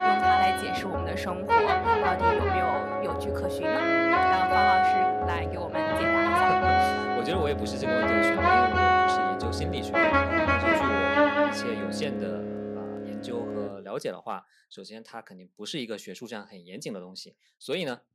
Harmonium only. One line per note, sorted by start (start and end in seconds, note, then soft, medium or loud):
0.00 2.36 C#2 medium
0.00 2.37 G#2 medium
2.38 6.61 C#2 medium
2.38 6.61 G#2 medium
6.62 10.79 C#2 medium
6.62 10.80 G#2 medium
10.81 13.66 C#2 medium
10.81 13.66 G#2 medium